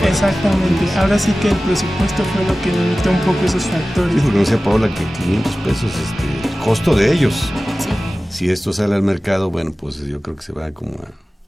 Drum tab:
RD |x-x-x-x-x-x-x-x-|x-x-x-x-x-x-x-x-|----------------|----------------|
HH |----------------|----------------|x-x-x-x-x-x-x-x-|x-x-x-x-x-x-----|
SD |----o------oo---|----o------oo---|----o------oo---|----o------o-ooo|
FT |----------------|----------------|----------------|----------------|
BD |o---o---o---o---|o---o---o---o---|o-o---o-------o-|--o-----o---o---|

RD |----------------|
HH |o---------------|
SD |----------------|
FT |o---------------|
BD |o---------------|